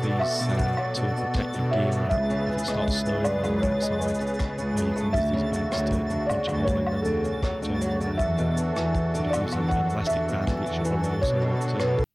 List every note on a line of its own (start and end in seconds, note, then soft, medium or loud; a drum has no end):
0.00 0.10 B2 medium
0.00 0.19 D3 medium
0.00 2.08 B3 medium
0.00 2.07 F#4 medium
0.00 2.07 A4 medium
0.00 2.08 D5 medium
0.00 0.24 F#5 loud
0.00 12.04 A6 medium
0.00 cabasa soft
0.19 0.38 B2 medium
0.19 0.59 E5 medium
0.19 low woodblock medium
0.40 0.86 B2 medium
0.40 0.58 D3 medium
0.40 cabasa soft
0.40 low woodblock soft
0.44 cabasa soft
0.49 cabasa soft
0.54 1.68 F#5 medium
0.54 cabasa soft
0.59 kick medium
0.59 cabasa soft
0.59 cabasa medium
0.63 cabasa soft
0.68 cabasa soft
0.73 cabasa soft
0.77 0.95 F#3 medium
0.77 low woodblock medium
0.97 1.09 B2 medium
0.97 1.14 D3 medium
0.97 cabasa medium
1.16 1.34 B2 medium
1.16 cabasa soft
1.34 kick loud
1.34 cross-stick medium
1.34 cabasa soft
1.53 2.00 B2 medium
1.53 1.71 D3 medium
1.53 cabasa soft
1.71 1.91 F#3 medium
1.71 2.07 E5 medium
1.92 2.11 D3 medium
1.92 cabasa soft
2.09 2.57 C#2 medium
2.09 5.11 C#3 medium
2.09 5.12 G#4 medium
2.09 5.12 B4 medium
2.09 3.20 E5 medium
2.09 kick loud
2.09 cabasa medium
2.30 2.47 C#3 medium
2.30 cabasa soft
2.49 2.66 E3 medium
2.58 cabasa medium
2.68 3.14 C#2 medium
2.68 2.86 G#3 medium
2.68 cross-stick medium
2.68 cabasa soft
2.88 kick loud
2.88 cabasa medium
3.06 3.23 E3 medium
3.06 cabasa soft
3.23 3.42 C#3 medium
3.23 3.63 D5 medium
3.23 cabasa medium
3.23 low woodblock medium
3.43 3.90 C#2 medium
3.43 3.62 E3 medium
3.43 cabasa soft
3.43 low woodblock medium
3.62 4.72 C#5 medium
3.62 kick loud
3.62 cabasa medium
3.82 3.99 G#3 medium
3.82 cabasa soft
4.01 4.13 C#2 medium
4.01 4.18 G#3 medium
4.01 cabasa medium
4.08 cabasa medium
4.14 cabasa medium
4.20 4.37 C#3 medium
4.20 cabasa soft
4.27 cabasa soft
4.34 cabasa soft
4.39 4.56 C#3 loud
4.39 kick medium
4.39 cross-stick medium
4.39 cabasa medium
4.58 5.04 C#2 medium
4.58 4.75 C#4 medium
4.58 cabasa soft
4.77 4.94 A3 medium
4.77 cabasa medium
4.96 5.13 A3 medium
4.96 cabasa soft
5.13 5.60 D2 loud
5.13 8.15 C#3 medium
5.13 12.04 F#4 medium
5.13 6.31 E5 loud
5.13 kick medium
5.13 cabasa soft
5.34 5.51 C#3 medium
5.53 5.70 D3 medium
5.53 cabasa medium
5.72 6.18 D2 loud
5.72 5.90 F#3 medium
5.72 cross-stick medium
5.72 cabasa soft
5.91 kick medium
5.91 cabasa soft
6.10 6.27 D3 medium
6.10 cabasa soft
6.26 6.46 C#3 medium
6.26 6.63 D5 medium
6.26 cabasa medium
6.26 low woodblock medium
6.47 6.94 D2 medium
6.47 6.66 D3 medium
6.47 cabasa medium
6.47 low woodblock medium
6.64 7.01 C#5 medium
6.64 kick loud
6.64 cabasa medium
6.87 low woodblock medium
7.02 7.17 D2 medium
7.02 7.22 D3 medium
7.02 7.75 A4 medium
7.02 cabasa medium
7.24 7.42 C#3 medium
7.24 cabasa soft
7.43 7.60 F#3 medium
7.43 kick loud
7.43 cross-stick medium
7.43 cabasa soft
7.62 8.08 D2 medium
7.62 7.79 D3 medium
7.62 cabasa soft
7.81 7.99 F#3 medium
7.81 cabasa medium
8.00 8.19 D3 medium
8.00 cabasa soft
8.17 8.65 E2 loud
8.17 11.19 E3 medium
8.17 11.19 D4 medium
8.17 11.19 A4 medium
8.17 9.28 E5 medium
8.17 kick medium
8.17 cabasa medium
8.38 8.55 B2 medium
8.38 cabasa soft
8.57 8.74 D3 medium
8.57 cabasa medium
8.76 9.22 E2 medium
8.76 8.94 E3 medium
8.76 cross-stick medium
8.76 cabasa soft
8.95 kick medium
8.95 cabasa medium
9.14 9.31 D3 medium
9.14 cabasa soft
9.30 9.50 B2 medium
9.30 9.39 D5 medium
9.30 cabasa medium
9.30 low woodblock medium
9.51 9.98 E2 medium
9.51 9.70 D3 medium
9.51 cabasa soft
9.51 low woodblock medium
9.68 10.05 F#5 loud
9.68 kick medium
9.68 cabasa soft
9.90 cabasa medium
10.07 10.21 E2 medium
10.07 10.26 D3 medium
10.07 10.80 E5 loud
10.07 cabasa medium
10.28 10.46 B2 medium
10.28 cabasa soft
10.47 10.64 E3 loud
10.47 kick loud
10.47 cross-stick medium
10.47 cabasa soft
10.66 11.12 E2 medium
10.66 10.83 D3 medium
10.66 cabasa medium
10.85 11.03 E3 medium
10.85 cabasa medium
11.04 11.23 D3 medium
11.04 cabasa soft
11.21 11.69 B2 medium
11.21 12.04 B3 medium
11.21 12.04 D4 medium
11.21 12.04 A4 medium
11.21 11.81 C#5 loud
11.21 kick loud
11.21 cabasa medium
11.42 11.59 B2 medium
11.61 11.78 D3 medium
11.61 cabasa medium
11.78 12.04 B2 loud
11.78 11.98 F#3 medium
11.78 11.98 B4 medium
11.78 cross-stick medium
11.78 cabasa soft
11.97 12.04 A4 medium
11.97 kick medium
11.97 cabasa soft